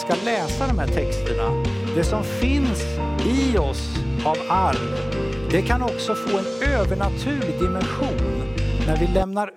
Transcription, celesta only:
Already playing: F4 G4 A#4 A#5
0.11 G4
0.31 A#4
0.87 F4
1.26 A#4
1.47 A#5
1.64 G4
1.84 A#4
2.42 F4
2.80 A#4
3.00 A#5
3.18 G4
3.38 A#4
3.95 E4
4.33 C5
4.54 E6
4.72 G4
4.92 C5
5.49 E4
5.87 C5
6.08 E6
6.26 G4
6.46 C5
7.03 E4
7.41 C5
7.61 E6
7.79 G4
7.99 C5
8.56 E4
8.95 G5
9.15 C5

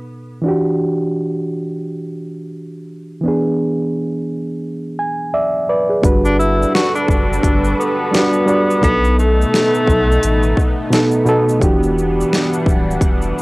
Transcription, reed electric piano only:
Already playing: B2 B3 D#4 A4
0.42 E3 D4
0.46 F#4 G4
3.21 E3 B3
3.26 D4 G#4
4.99 G#5
5.34 D5 E5
5.69 B4 D5
5.89 G#4
6.02 G3 D4 F#4 B4
8.11 G3 D4 F#4 D5
8.46 G3 D4 F#4 D5
8.81 B2 B3 D#4 A4
10.91 B2 B3 D#4 A4
11.25 B2 B3 D#4 A4
11.60 E3 D4 F#4 G4

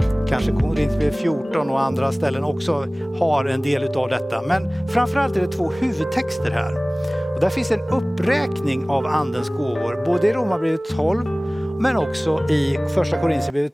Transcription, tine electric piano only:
Already playing: D#3 G3 A3 C4 D4 C5 D5
0.00 A3 A4
0.32 A4
0.38 G3 A3 A#3 F4 G4
0.76 D5
1.14 C5
1.45 A4
1.51 A#4
1.89 G2 F3 A#3 A4
2.26 G4
3.01 A4
3.38 G#2 C4 G4 G#4
3.76 D5
4.14 C5
4.52 F2 D#3 G3
4.88 A4
5.26 G4
5.63 A#4
6.00 C5
6.38 F2 D3 A4
6.75 D5
7.07 B4
7.13 C5
7.51 A#4
7.88 G2 F3 A#3 A4
8.26 G4
9.00 A4
9.38 G#2 C4 G4 G#4
9.76 D5
10.13 C5
10.51 A4
10.89 F2 D#3 A3
11.26 G4
12.01 C5
12.38 F2 D3 A4 A#4
12.75 D4 D5
13.13 C4 C5 F5

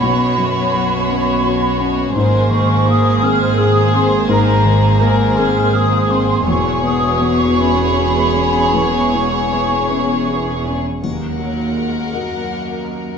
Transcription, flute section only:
Already playing: B5
2.13 C6
2.50 C#6
2.86 D#6
3.23 F6
3.59 D#6
3.95 C6
4.31 A#5
5.38 F6
5.75 D#6
6.10 C6
6.46 C#6
6.85 D#6
7.23 C#6
7.60 B5
8.75 C#6

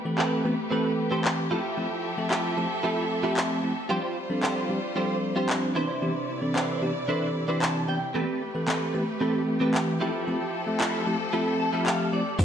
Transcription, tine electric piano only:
0.05 E3 A3 C4 A4 B4
0.45 E3 A3 B3 C4 G4
0.71 E3 A3 C4 A4 B4
1.11 E3 A3 C4 G4
1.51 F3 A3 C4 E4 G4
1.77 F3 A3 C4 E4 G4
2.17 F3 A3 C4 A4 E5
2.57 F3 A3 C4 E4 G4
2.84 F3 A3 C4 A4 E5
3.23 F3 A3 C4 G4 E5
3.63 F3 A3 C4 E4 G4
3.89 F3 G3 C4 D4 G4
4.29 F3 G3 C4 D4 A4
4.69 F3 G3 C4 D4 G4
4.95 F3 G3 C4 D4 A4
5.36 F3 G3 C4 D4 G4
5.75 E3 B3 C4 D4 G4
6.02 E3 B3 C4 D4 G4
6.42 E3 C4 D4 A4
6.82 E3 B3 C4 D4 G4
7.08 E3 C4 D4 A4
7.48 E3 C4 D4 G4
7.88 E3 B3 C4 D4 G4
8.14 E3 A3 B3 C4 G4
8.54 E3 A3 C4 A4 B4
8.94 E3 A3 B3 C4 G4
9.21 E3 A3 C4 A4 B4
9.61 E3 A3 C4 G4 B4
10.01 F3 A3 C4 E4 G4
10.27 F3 A3 C4 E4 G4
10.66 F3 A3 C4 A4 E5
11.06 F3 A3 C4 E4 G4
11.33 F3 A3 C4 A4 E5
11.73 F3 A3 C4 G4 E5
12.13 F3 A3 C4 E4 G4
12.39 G3 C4 D4 F4 C5

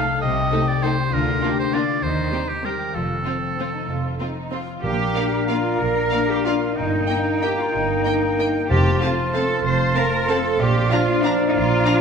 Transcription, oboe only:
Already playing: F5
0.21 D#5
0.68 D5
0.83 C5
1.13 A#4
1.59 C5
1.74 D5
2.03 C5
2.48 G4
2.65 A#4
2.95 A4
4.83 F5
6.77 G5
8.70 A5
10.59 F5

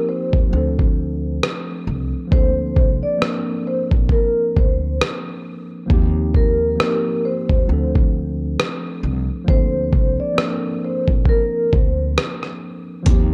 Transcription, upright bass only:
0.33 D#2
0.53 D2
1.87 C2
2.32 D2
2.77 C2
3.92 A#1
4.57 D2
5.90 D#2
7.50 D#2
7.69 D2
9.03 C2
9.48 D2
9.93 C2
11.08 A#1
11.73 D2
13.07 D#2

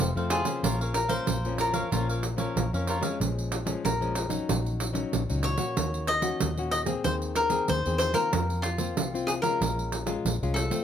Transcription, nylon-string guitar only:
0.00 C3
0.16 F3 A3 C4
0.44 F3 A#3 C#4
0.63 A#2
1.09 F3 A#3 C#4
1.28 F2
1.45 F3 A#3 C#4
1.93 A#2 F3 A#3 C#4
2.37 F3 A#3 C#4
2.57 F2
2.73 F3 A#3 C#4
3.01 F3 G#3 C#4
3.19 A#2
3.66 F3 G#3 C#4
3.83 F2
4.01 F3 G#3 C#4
4.29 F#3 C#4 D#4
4.48 A#2
4.93 F#3 C#4 D#4
5.12 A#2
5.29 F#3 C#4 D#4
5.58 A#3 C#4 F#4
5.77 D#3
6.22 A#3 C#4 F#4
6.41 A#2
6.58 A#3 C#4 F#4
6.86 A#3 C4 G#4
7.04 D#3
7.50 A#3 C4 G#4
7.69 D#3
7.86 A#3 C4 G#4
8.15 A#3 C4 F4
8.34 F3
8.79 A#3 C4 F4
8.98 C3
9.14 A#3 C4 F4
9.43 G#3 C#4 F4
9.62 A#2
10.06 G#3 C#4 F4
10.25 F2
10.43 G#3 C#4 F4
10.70 A3 C4 F4

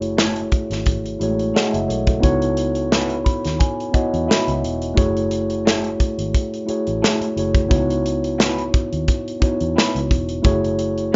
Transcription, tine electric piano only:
Already playing: A3 E4 F#4 G#4 C#5
1.19 G#3 E4 F#4 G#4
1.23 A3 C#5
1.56 D#5 F#5
1.73 C#5 E5
1.88 A4 C#5
2.07 F#4 A4
2.20 B3 D#4 E4 F#4 C#5
3.25 B5
3.59 G#5
3.92 B3 E4 F#4 D#5 F#5
3.97 C#5
4.28 E5
4.94 A3 E4 F#4 G#4
4.98 C#5
6.65 A3 E4 F#4 G#4
6.70 C#5
7.35 A3 E4 F#4 G#4 C#5
7.69 B3 D#4 E4 F#4 C#5
9.40 B3 D#4 E4 F#4 C#5
10.42 A3 E4 F#4 G#4 C#5

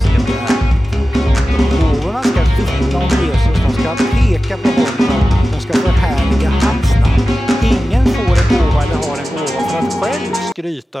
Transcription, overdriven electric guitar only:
0.05 E3
0.27 C#4
0.61 C#4
1.14 C#4
1.27 A#3
1.49 B3
1.58 F#3
1.71 F#3
1.80 F#3
2.36 F#3
2.46 A#3
2.67 E3
3.02 F#3
3.11 B3
3.34 A#3
3.55 E3
3.77 C#4
4.11 C#4
4.65 C#4
4.77 A#3
4.99 B3
5.09 F#3
5.21 F#3
5.31 F#3
5.87 F#3
5.96 A#3
6.18 E3
6.53 F#3
6.62 B3
6.84 A#3
7.06 E3
7.28 C#4
7.62 C#4
8.15 C#4
8.28 A#3
8.50 B3
8.59 F#3
8.72 F#3
8.81 F#3
9.37 F#3
9.47 A#3
9.69 E3
10.03 F#3
10.13 B3
10.34 A#3

